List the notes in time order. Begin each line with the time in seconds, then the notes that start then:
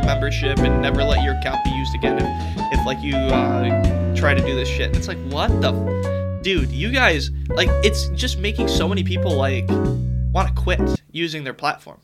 0.03 A1 D#5, kick, ride
0.08 E5
0.43 G4
0.57 B1 B3 C#4 E4 G4, kick, hi-hat pedal, ride
0.63 B4
0.75 A1
0.93 G1, ride
0.99 E5
1.11 D2, kick, ride
1.17 F#5
1.49 muted upright bass stroke
1.53 G#5
1.65 C#2, kick, hi-hat pedal, ride
1.71 A5
2.03 A3 C#4 E4 F#4 G5, muted upright bass stroke
2.20 E2, kick, ride
2.24 G#5
2.39 snare
2.56 A5, muted upright bass stroke, snare
2.74 D2 G#5, kick, hi-hat pedal, ride
3.12 E5, ride
3.29 G2 B3 C#4 D4 F4 F5, kick, ride
3.70 E5
3.84 F2, kick, hi-hat pedal, ride
3.90 D5
4.22 C#5, ride
4.38 C#2, kick, ride
4.43 B4
4.93 E2, kick, hi-hat pedal, ride
5.31 ride
5.48 F#2 A3 C#4 E4 G#4, kick, open hi-hat
5.87 B4
6.03 C#5, closed hi-hat
6.41 muted upright bass stroke
6.57 C#2, kick, open hi-hat
7.12 closed hi-hat
7.49 G#2 B4
7.66 C#2 C#5, kick, open hi-hat
8.21 closed hi-hat
8.58 A#3 C#4 E4 G4, open hi-hat
8.75 F#2, kick, open hi-hat
9.16 C5
9.30 C#5, closed hi-hat
9.68 G#3 C#4 D#4 F#4, open hi-hat
9.84 B1, kick, open hi-hat
10.40 closed hi-hat
10.78 G#3 C#4 D#4 F#4